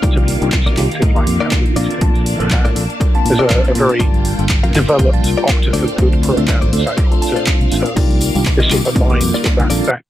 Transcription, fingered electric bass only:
X:1
M:4/4
L:1/16
Q:"Swing 16ths" 1/4=121
K:Cdor
V:1 name="Fingered electric bass" clef=bass
C,,3 C,,2 C, C,, z A,, E,, F,, z3 B,,, z | B,,,3 B,,,2 B,, B,,, z3 B,, z B,,, z B,, z | G,,,3 G,,,2 G,, G,,, z D,, B,,, C,, z3 D,, z | D,,3 D,,2 A,,, D,, z6 C,, A,,, z |
C,,3 C,,2 C, C,, z A,, E,, F,, z3 B,,, z |]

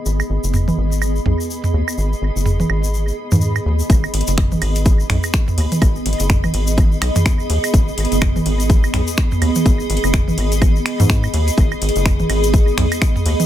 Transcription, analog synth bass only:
X:1
M:4/4
L:1/16
Q:"Swing 16ths" 1/4=125
K:G#m
V:1 name="Analog synth bass" clef=bass
G,,, z G,,, F,,,2 z G,,,3 z B,,, z3 D,, z | G,,, z G,,, F,,,2 z G,,,3 z2 G,,2 z D,, z | G,,, z G,,, F,,,2 z G,,,3 z B,,, z3 D,, z | G,,, z G,,, F,,,2 z G,,,3 z B,,, z3 D,, z |
G,,, z G,,, F,,,2 z G,,,3 z B,,, z3 D,, z | G,,, z G,,, F,,,2 z G,,,3 z2 G,,2 z D,, z | G,,, z G,,, F,,,2 z G,,,3 z B,,, z3 D,, z |]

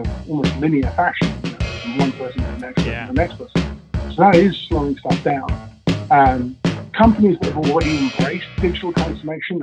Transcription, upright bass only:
X:1
M:4/4
L:1/8
Q:"Swing" 1/4=155
K:E
V:1 name="Upright bass" clef=bass
B,,, z D,, z E,, z B,,, z | E,,, z G,,, B,,, C,, z C,, z | A,,, z C,, z C,, z ^A,,, z | B,,, z D,, F,, A,, z G,, z |
E,,, z G,,, z A,,, z E,,, z | E,,, z G,,, B,,, C,, z C,, z |]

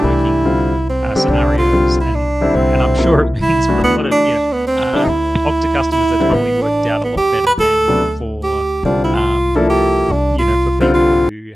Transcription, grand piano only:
X:1
M:3/4
L:1/8
Q:"Swing" 1/4=143
K:Clyd
V:1 name="Grand piano"
[E,A,DG]2 [D,G,C=F] z2 [D,G,CG]- | [D,G,CG]2 [D,G,C=F] z2 [D,G,CE]- | [D,G,CE]2 [C,=F,_B,E] z2 [E,A,D^F]- | [E,A,DF]2 z3 [D,G,CE] |
z4 z [D,G,CE] | z6 | z [C,F,B,D] z4 | [D,G,C=F] z2 [=F,_B,EA]3 |
z3 [D,G,C=F]3 |]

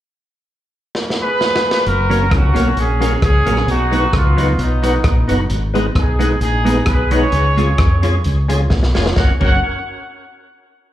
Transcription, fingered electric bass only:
X:1
M:4/4
L:1/8
Q:"Swing" 1/4=132
K:F#
V:1 name="Fingered electric bass" clef=bass
z8 | F,,,2 C,, B,,, A,,,2 C,, A,,, | B,,,2 C,,2 B,,,2 A,,, F,,, | G,,,2 B,,,2 A,,,2 B,,,2 |
C,,2 E,,2 C,,2 B,,, E,,, | F,,, F,,, z6 |]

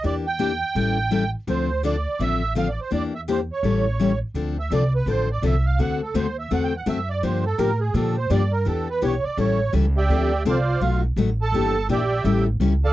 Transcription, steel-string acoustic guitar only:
X:1
M:4/4
L:1/16
Q:"Swing" 1/4=167
K:Dm
V:1 name="Steel-string acoustic guitar"
[E,B,DG]2 z2 [E,B,DG] z3 [E,G,^CEA]2 z2 [E,G,CEA] z3 | [D,F,CDA]2 z2 [D,F,CDA] z3 [D,F,CDA]2 z2 [D,F,CDA] z3 | [E,B,DG]2 z2 [E,B,DG] z3 [E,G,^CEA]2 z2 [E,G,CEA] z3 | [D,F,CDA]2 z2 [D,F,CDA] z3 [D,F,CDA]2 z2 [D,F,CDA] z3 |
[D,A,C^FA]2 z2 [D,A,CFA] z3 [D,A,CFA]2 z2 [D,A,CFA] z3 | [D,F,B,DG]2 z2 [D,F,B,DG] z3 [D,F,B,DG]2 z2 [D,F,B,DG] z3 | [E,=B,DG]2 z2 [E,B,DG] z3 [E,G,^CEA]2 z2 [E,G,CEA] z3 | [D,F,CDA]2 z2 [D,F,CDA] z3 [=B,,^F,A,^D^F]2 z2 [B,,F,A,DF] z3 |
[E,B,DG]2 z2 [E,B,DG] z3 [E,G,^CEA]2 z2 [E,G,CEA] z3 |]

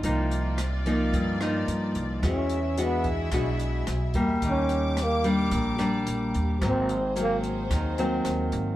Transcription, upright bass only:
X:1
M:4/4
L:1/8
Q:1/4=110
K:Eblyd
V:1 name="Upright bass" clef=bass
C,,4 G,,2 G,, C,, | =E,,4 =B,,,2 B,,, E,, | E,,4 B,,,2 B,,, E,, | _A,,,4 E,,2 E,, A,,, |]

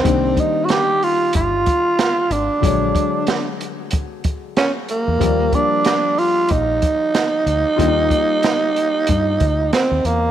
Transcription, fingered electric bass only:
X:1
M:4/4
L:1/16
Q:"Swing 16ths" 1/4=93
K:Eb
V:1 name="Fingered electric bass" clef=bass
C,,2 z6 G,,,2 z4 A,,, z | B,,,2 z12 z _F,, | E,,2 z6 B,,,2 z4 D,, z | E,,2 z6 G,,2 D,,2 z E,, _F,,2 |]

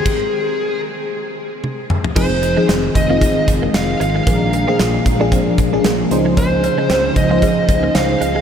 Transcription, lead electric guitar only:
X:1
M:4/4
L:1/8
Q:"Swing 16ths" 1/4=114
K:Fm
V:1 name="Lead electric guitar"
A3 z4 z | c2 z e2 z f f- | f2 z6 | c3 e3 f2 |]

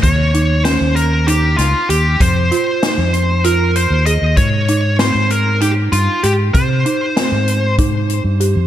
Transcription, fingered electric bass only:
X:1
M:7/8
L:1/16
Q:1/4=97
K:Ab
V:1 name="Fingered electric bass" clef=bass
E,,4- E,, E,,4- E,, D,, z E,,2 | F,,2 z3 F,,6 E,,2 E,, | A,,4- A,, A,,4- A,, G,, z A,,2 | C,2 z3 A,,6 G,,2 F,, |]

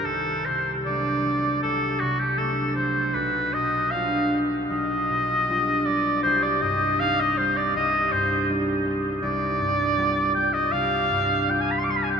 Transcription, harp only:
X:1
M:4/4
L:1/8
Q:1/4=79
K:Gphr
V:1 name="Harp" clef=bass
C,, C, [^F,=A,D] F, C,, C, [F,A,D] F, | =B,,, =B,, [G,DF] G, B,,, B,, [G,DF] G, | C,, G,, [G,CE] G, C,, G,, [G,CE] G, | C,, G,, [G,=B,F] G, C,, G,, [G,B,F] G, |]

